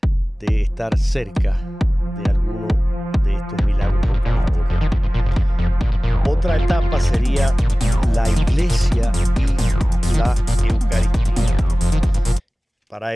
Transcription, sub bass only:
X:1
M:4/4
L:1/16
Q:1/4=135
K:Cphr
V:1 name="Sub bass" clef=bass
z16 | z16 | z2 F,,, F,,, z2 F,,, F,,, z2 F,,, F,,, z2 F,,, F,,, | z2 F,,, F,,, z2 F,,, F,,, z2 F,,, F,,, z2 F,,, F,,, |
z2 F,,, F,,, z2 F,,, F,,, z2 F,,, F,,, z2 F,,, F,,, | z2 F,,, F,,, z2 F,,, F,,, z2 F,,, F,,, z2 F,,, F,,, | z2 F,,, F,,, z2 F,,, F,,, z2 F,,, F,,, z2 F,,, F,,, |]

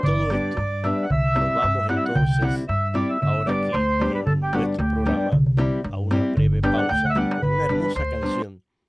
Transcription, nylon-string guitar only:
X:1
M:2/4
L:1/8
Q:"Swing 16ths" 1/4=114
K:G
V:1 name="Nylon-string guitar"
z [G,B,DG] z [G,B,DG] | z [G,CEG] z [G,CEG] | z [G,CEG] z [G,CEG] | z [G,B,DG] z [G,B,DG] |
z [G,B,DG] z [G,B,DG] | z [G,CEG] z [G,CEG] | z [G,B,DG] z [G,B,DG] | z [G,B,DG] z [G,B,DG] |]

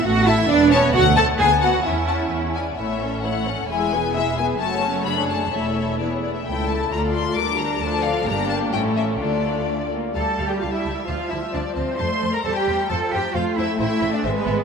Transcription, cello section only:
X:1
M:2/4
L:1/16
Q:1/4=132
K:Amix
V:1 name="Cello section"
F2 E2 D2 C2 | [K:A] F2 A2 G2 F2 | E6 z2 | A,,8 |
E,,8 | F,,8 | E,,6 z2 | [K:Dm] ^C,,4 D,,4 |
D,,4 D,,4 | G,,4 A,,4 | D,6 z2 | A3 G F E3 |
F2 E2 D2 C2 | c3 B A G3 | A2 G2 F2 E2 | E3 D C =B,3 |]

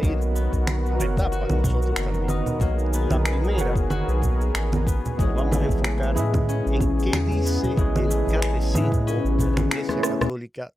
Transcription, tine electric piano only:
X:1
M:4/4
L:1/16
Q:"Swing 16ths" 1/4=93
K:B
V:1 name="Tine electric piano"
[FAcd]6 [FAcf]8- [FAcf]2 | [FAcd]6 [FAcf]8 z2 | [EGBc]6 [EGBe]8- [EGBe]2 | [EGBc]6 [EGBe]6- [EGBe] [=A,EGBc]3 |]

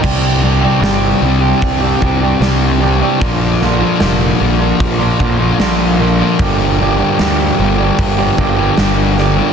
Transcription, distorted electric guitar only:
X:1
M:4/4
L:1/16
Q:1/4=76
K:Cmix
V:1 name="Distorted electric guitar" clef=bass
[C,G,C]2 [C,G,C] [G,C] [C,G,C]2 [C,G,C]3 [G,C] [C,G,C] [G,C] [C,G,C]2 [C,G,C] [G,C] | [B,,F,B,]2 [B,,F,B,] [F,B,] [B,,F,B,]2 [B,,F,B,]3 [F,B,] [B,,F,B,] [F,B,] [B,,F,B,]2 [B,,F,B,] [F,B,] | [G,,D,G,]2 [G,,D,G,] [D,G,] [G,,D,G,]2 [G,,D,G,]3 [D,G,] [G,,D,G,] [D,G,] [G,,D,G,]2 [G,,D,G,] [D,G,] |]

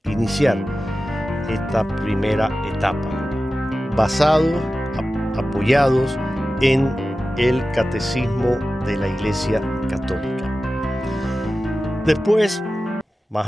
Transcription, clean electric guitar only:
X:1
M:4/4
L:1/8
Q:1/4=148
K:Gm
V:1 name="Clean electric guitar"
G,, B, F, B, B D F, B, | G, C G, C B E G, C | C, C G, C G =E G, C | A,, C G, C G E G, C |
G,, B, F, B, B D F, B, | G, C G, C B E G, C | C, C G, C c =E G, C | A,, E A, E F, G A, G, |]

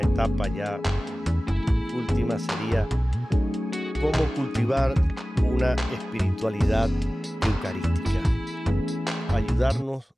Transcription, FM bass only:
X:1
M:4/4
L:1/16
Q:"Swing 16ths" 1/4=73
K:F#dor
V:1 name="FM bass" clef=bass
F,,,2 z2 F,,, z E,, F,,, A,,, z F,,, z2 F,,, B,,, B,, | z3 B,,, B,,, z A,, B,,, D,, z B,,,2 z2 F,, z | F,,,2 z2 F,,, z E,, F,,, A,,, z F,,, z2 F,,, B,,, B,, |]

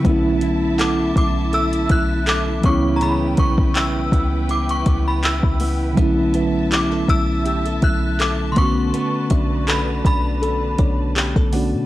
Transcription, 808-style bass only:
X:1
M:4/4
L:1/16
Q:"Swing 16ths" 1/4=81
K:Bm
V:1 name="808-style bass" clef=bass
B,,,6 B,,,4 B,,,4 C,,2- | C,,2 B,,,4 C,,4 C,,3 C,,3 | B,,,6 B,,,4 B,,,4 B,,,2 | z2 B,,,4 B,,,4 B,,,3 B,,,2 B,, |]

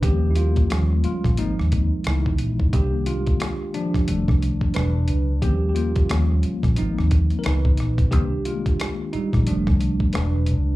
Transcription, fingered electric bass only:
X:1
M:4/4
L:1/16
Q:"Swing 16ths" 1/4=89
K:Cm
V:1 name="Fingered electric bass" clef=bass
E,,4 E,,2 z B,,, A,,, E,,2 z _D,,2 B,,,2 | C,,4 z4 F,,, C,,2 z =E,,,2 _D,,2 | E,,4 E,,2 z B,,, A,,, E,,2 z _D,,2 B,,,2 | C,,4 z3 B,,, F,,, C,,2 z =E,,,2 _D,,2 |]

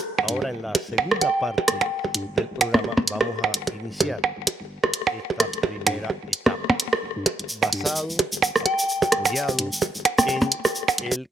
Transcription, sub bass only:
X:1
M:4/4
L:1/16
Q:"Swing 16ths" 1/4=129
K:Fmix
V:1 name="Sub bass" clef=bass
z G,,, G,, G,,,2 G,,, z G,,,2 G,,, z4 G,,, F,,, | z G,,, G,, G,,,2 G,,, z G,,,2 G,,, z4 G,,, F,,, | z G,,, G,, G,,,2 G,,, z G,,,2 G,,, z4 G,,, F,,, | z G,,, G,, G,,,2 G,,, z G,,,2 G,,, z2 F,,, G,, z G,,, |
z G,,, G,, G,,,2 G,,, z G,,,2 G,,, z4 G,,, F,,, | z G,,, G,, G,,,2 G,,, z G,,,2 G,,, z4 G,,, F,,, |]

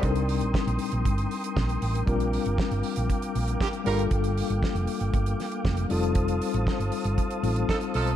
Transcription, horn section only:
X:1
M:4/4
L:1/16
Q:1/4=118
K:Bb
V:1 name="Horn section"
[E,CA] z12 z3 | z12 [D,B,G] z [G,FB]2 | z16 | z12 [F,EA] z [F,EA]2 |]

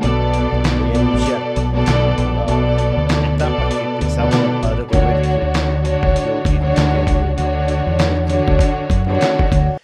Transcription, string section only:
X:1
M:4/4
L:1/16
Q:"Swing 16ths" 1/4=98
K:Bm
V:1 name="String section"
[B,,B,Ad]6 [B,,B,Ad]4- [B,,B,Ad] [B,,B,Ad]4- [B,,B,Ad] | [B,,B,Ad]6 [B,,B,Ad]4- [B,,B,Ad] [B,,B,Ad]4 z | [D,DFc]6 [D,DFc]4- [D,DFc] [D,DFc]4- [D,DFc] | [D,DFc]6 [D,DFc]4- [D,DFc] [D,DFc]4 z |]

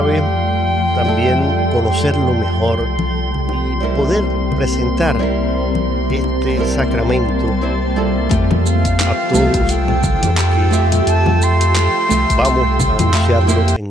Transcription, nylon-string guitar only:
X:1
M:4/4
L:1/8
Q:"Swing 16ths" 1/4=87
K:Cmix
V:1 name="Nylon-string guitar"
[G,FGA]3 [G,EFA]4 z | z3 [G,CEB]4 [G,CEB]- | [G,CEB]3 [G,CEB]3 [G,CEc] [G,EFA] | [A,FGg]3 [A,FGf]4 [A,FGe]- |
[A,FGe]3 [A,FGe]3 [A,FGf] [B,EGc] |]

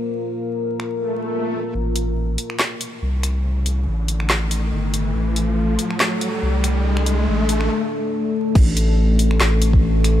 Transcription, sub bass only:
X:1
M:4/4
L:1/8
Q:"Swing 16ths" 1/4=141
K:Aphr
V:1 name="Sub bass" clef=bass
z8 | A,,,3 z3 C,,2- | C,,2 A,,,4 G,,,2 | A,,,3 z3 C,,2- |
C,,2 A,,,2 z4 | A,,,4 A,,,4 |]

